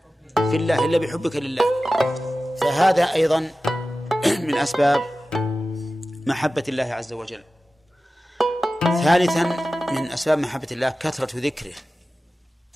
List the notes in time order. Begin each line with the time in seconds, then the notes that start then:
0.37 A2 A4
0.78 B4
1.60 C5
1.85 B5 C6
1.91 F5 A5
1.98 C3 C5 E5
2.62 B4
2.81 A4
3.21 F4
3.64 B2 B4
4.11 A4
4.37 F4
4.53 B4
4.74 C5
4.94 B4
5.32 A2 A4
8.40 B4
8.63 A4
8.81 F3
8.86 F4
9.28 E4
9.36 E4
9.44 E4
9.50 E4
9.58 E4
9.65 E4
9.73 E4
9.81 E4
9.88 E4
9.96 E4